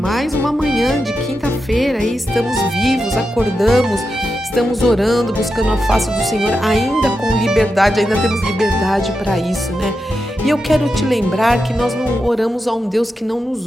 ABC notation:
X:1
M:4/4
L:1/8
Q:"Swing" 1/4=215
K:Dm
V:1 name="Violin"
z4 g2 f d | z8 | g a b g2 f2 z | g a ^c' a2 g2 z |
z4 z c e a | b a g e f g e f | g c' =b a _b d z2 | (3g b ^c' e' d' c' a2 z |
[K:Am] e d e2 d c3 | B d B _B =B B2 z | c e3 d2 c d |]
V:2 name="Steel-string acoustic guitar"
[D,F,CDA] z [D,F,CDA] z [D,F,CDA] z [D,F,CDA] z | [D,F,B,DA] z [D,F,B,DA] z [D,F,B,DA] z [D,F,B,DA] z | [D,F,B,DG] z [D,F,B,DG] z [D,F,B,DG] z [D,F,B,DG] z | [^C,E,A,^CG] z [C,E,A,CG] z [C,E,A,CG] z [C,E,A,CG] z |
[D,F,CDA] z [D,F,CDA] z [D,F,CDA] z [D,F,CDA] z | [D,F,B,DG] z [D,F,B,DG] z [D,F,B,DG] z [D,F,B,DG] z | [D,G,B,EG] z [D,G,B,EG] z [D,G,B,EG] z [D,G,B,EG] z | [^C,E,A,^CG] z [C,E,A,CG] z [C,E,A,CG] z [C,E,A,CG] z |
[K:Am] [E,G,CEA] z [E,G,CEA] z [E,G,CEA] z [E,G,CEA] z | [D,^G,B,E^G] z [D,G,B,EG] z [D,G,B,EG] z [D,G,B,EG] z | [E,G,CEA] z [E,G,CEA] z [E,G,CEA] z [E,G,CEA] z |]
V:3 name="Upright bass" clef=bass
D,,2 C,, z F,,,2 A,,,2 | B,,,2 C,,2 D,, z F,,2 | B,,2 G,,2 F,, z B,,2 | A,,2 G,,2 F,,2 E,,2 |
D,,2 C,,2 A,,,2 F,,,2 | G,,,2 A,,,2 B,,, z F,,2 | G,, z A,,2 B,,2 G,,2 | A,,2 F,,2 G,,2 E,,2 |
[K:Am] A,,,2 B,,, z C,,2 E,,2 | ^G,,2 A,,2 B,,2 G,,2 | A,,2 B,,2 C,2 C,,2 |]